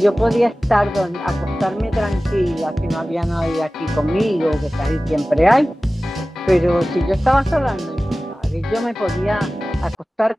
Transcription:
0.00 0.52 G3 medium
0.00 0.52 B3 medium
0.00 0.52 C#4 medium
0.00 0.52 E4 loud
0.17 0.27 A1 medium
0.17 kick loud
0.17 snare soft
0.31 snare loud
0.31 closed hi-hat loud
0.31 high conga medium
0.63 0.87 C2 medium
0.63 kick loud
0.63 closed hi-hat medium
0.63 muted conga soft
0.82 1.01 C#4 medium
0.82 1.01 G4 medium
0.82 1.01 B4 medium
0.95 closed hi-hat medium
0.95 muted conga soft
0.95 low conga medium
1.14 1.33 C#4 medium
1.14 1.33 G4 medium
1.14 1.33 B4 medium
1.28 1.52 C#2 medium
1.28 1.91 G3 medium
1.28 1.91 B3 medium
1.28 1.91 C#4 medium
1.28 1.36 D4 medium
1.28 snare soft
1.28 closed hi-hat medium
1.35 1.95 E4 medium
1.47 1.61 C#4 soft
1.47 1.60 G4 medium
1.47 1.60 C#5 medium
1.60 snare loud
1.60 closed hi-hat medium
1.60 high conga medium
1.80 kick medium
1.92 2.07 E2 medium
1.92 2.16 C#4 medium
1.92 2.16 G4 medium
1.92 2.16 B4 medium
1.92 kick medium
1.92 open hi-hat medium
1.92 high conga medium
2.12 2.22 G#1 loud
2.12 kick medium
2.25 2.49 A1 loud
2.25 3.12 G3 medium
2.25 3.12 B3 medium
2.25 3.12 C#4 medium
2.25 3.12 E4 medium
2.25 kick loud
2.25 closed hi-hat medium
2.25 muted conga medium
2.45 snare soft
2.57 closed hi-hat medium
2.57 muted conga soft
2.77 2.87 G1 loud
2.77 kick loud
2.90 snare loud
2.90 closed hi-hat medium
2.90 high conga medium
3.23 3.47 G1 loud
3.23 kick loud
3.23 open hi-hat medium
3.23 muted conga medium
3.42 3.61 C#4 medium
3.42 3.61 G4 medium
3.42 3.60 C#5 medium
3.54 closed hi-hat medium
3.74 3.94 C#4 medium
3.74 3.93 G4 medium
3.74 3.93 B4 medium
3.87 4.12 A1 loud
3.87 4.51 G3 medium
3.87 4.52 B3 medium
3.87 4.52 C#4 medium
3.87 4.52 E4 medium
3.87 snare soft
3.87 closed hi-hat medium
4.08 4.21 C#4 medium
4.08 4.21 G4 medium
4.08 4.21 C#5 medium
4.20 snare loud
4.20 closed hi-hat medium
4.20 high conga medium
4.40 4.59 C#4 medium
4.40 4.59 G4 medium
4.40 4.58 B4 medium
4.53 4.67 C#2 medium
4.53 kick medium
4.53 open hi-hat medium
4.53 high conga medium
4.72 4.82 G#1 medium
4.72 4.86 C#4 medium
4.72 4.86 G4 medium
4.72 4.86 B4 medium
4.85 5.09 A1 loud
4.85 5.72 G3 medium
4.85 5.72 B3 medium
4.85 5.72 C#4 medium
4.85 5.73 E4 loud
4.85 kick loud
4.85 closed hi-hat medium
4.85 muted conga medium
5.06 snare soft
5.18 closed hi-hat medium
5.18 muted conga soft
5.38 muted picked electric bass stroke medium
5.38 kick loud
5.51 snare loud
5.51 closed hi-hat medium
5.51 high conga medium
5.83 6.07 A1 loud
5.83 kick loud
5.83 open hi-hat medium
5.83 muted conga medium
6.03 6.22 C#4 medium
6.03 6.22 G4 medium
6.03 6.21 B4 medium
6.15 closed hi-hat medium
6.15 muted conga soft
6.15 low conga medium
6.36 6.55 C#4 medium
6.36 6.54 G4 medium
6.36 6.54 B4 medium
6.48 6.72 C2 medium
6.48 7.12 G3 medium
6.48 7.12 B3 medium
6.48 7.12 C#4 medium
6.48 7.12 E4 medium
6.48 snare soft
6.48 closed hi-hat medium
6.69 6.80 C#4 medium
6.69 6.81 G4 medium
6.69 6.81 C#5 medium
6.81 7.04 C#4 medium
6.81 7.05 G4 medium
6.81 7.05 B4 medium
6.81 snare loud
6.81 closed hi-hat medium
6.81 high conga medium
7.01 kick loud
7.13 7.28 C#2 medium
7.13 kick medium
7.13 open hi-hat medium
7.13 high conga medium
7.33 7.43 G#1 medium
7.33 kick medium
7.46 7.70 A1 loud
7.46 8.33 G3 medium
7.46 8.33 B3 medium
7.46 8.33 C#4 medium
7.46 8.33 G4 loud
7.46 kick loud
7.46 closed hi-hat loud
7.46 muted conga medium
7.67 snare soft
7.79 closed hi-hat medium
7.79 muted conga soft
7.98 8.08 G1 medium
7.98 kick loud
7.98 snare soft
8.11 snare loud
8.11 closed hi-hat loud
8.11 high conga medium
8.43 8.68 G1 loud
8.43 kick loud
8.43 closed hi-hat medium
8.43 muted conga soft
8.64 8.82 C#4 medium
8.64 8.82 G4 medium
8.64 8.82 C#5 medium
8.75 closed hi-hat medium
8.75 muted conga soft
8.95 9.15 C#4 medium
8.95 9.14 G4 medium
8.95 9.14 B4 medium
9.08 9.33 A1 medium
9.08 9.72 G3 medium
9.08 9.73 B3 medium
9.08 9.73 C#4 medium
9.08 9.73 E4 medium
9.08 snare soft
9.08 closed hi-hat medium
9.28 9.42 C#4 soft
9.28 9.42 G4 medium
9.28 9.41 C#5 medium
9.41 snare loud
9.41 closed hi-hat medium
9.41 high conga medium
9.61 9.80 C#4 medium
9.61 9.79 G4 medium
9.61 9.79 B4 medium
9.74 9.88 C#2 medium
9.74 kick medium
9.74 open hi-hat medium
9.74 high conga medium

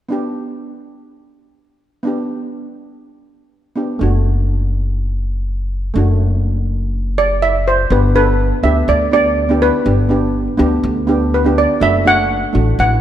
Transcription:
0.09 2.00 B3 soft
0.09 2.01 D4 soft
0.09 2.02 G4 medium
2.03 3.71 B3 medium
2.03 3.72 D4 soft
2.07 3.73 G4 medium
3.76 4.00 B3 soft
3.76 4.00 D4 soft
3.76 4.01 G4 soft
3.99 5.92 F#1 medium
3.99 5.91 A3 soft
3.99 5.92 D4 soft
3.99 5.93 F#4 medium
5.94 7.87 F#1 medium
5.94 7.86 A3 medium
5.94 7.87 D4 medium
5.94 7.88 F#4 medium
7.18 7.43 D5 medium
7.42 7.65 E5 medium
7.68 7.92 C5 medium
7.90 8.51 G1 medium
7.90 8.05 B3 medium
7.90 8.06 D4 soft
7.90 8.06 G4 medium
7.90 8.14 B4 medium
8.15 8.45 B3 medium
8.15 8.45 D4 medium
8.15 8.45 A4 medium
8.15 8.66 B4 medium
8.63 8.84 D2 medium
8.63 8.93 B3 medium
8.63 8.93 D4 medium
8.63 8.94 G4 medium
8.63 8.86 E5 medium
8.88 9.69 D2 medium
8.88 9.11 D5 medium
9.11 9.34 B3 medium
9.11 9.35 D4 medium
9.11 9.35 G4 medium
9.11 9.63 D5 medium
9.49 9.71 B3 medium
9.49 9.72 D4 medium
9.49 9.72 G4 medium
9.62 10.56 B4 medium
9.85 10.46 G1 medium
9.85 10.00 B3 medium
9.85 10.01 D4 medium
9.85 10.01 G4 medium
10.09 10.39 B3 medium
10.09 10.40 D4 medium
10.09 10.40 G4 medium
10.57 10.79 D2 medium
10.57 10.88 B3 medium
10.57 10.88 D4 medium
10.57 10.89 G4 medium
10.83 11.64 D2 medium
11.07 11.30 B3 medium
11.07 11.30 D4 medium
11.07 11.31 G4 medium
11.34 11.59 B4 medium
11.44 11.67 B3 medium
11.44 11.67 D4 medium
11.44 11.68 G4 medium
11.58 11.83 D5 medium
11.80 12.42 F#1 medium
11.80 11.96 A3 medium
11.80 11.97 D4 medium
11.80 11.97 F#4 medium
11.80 12.07 E5 medium
12.05 12.35 A3 medium
12.05 12.35 D4 medium
12.05 12.36 F#4 medium
12.05 12.79 F#5 medium
12.53 12.75 A1 medium
12.53 12.83 A3 medium
12.53 12.84 D4 medium
12.53 12.84 F#4 medium
12.79 13.01 A1 medium
12.79 12.91 F#5 medium

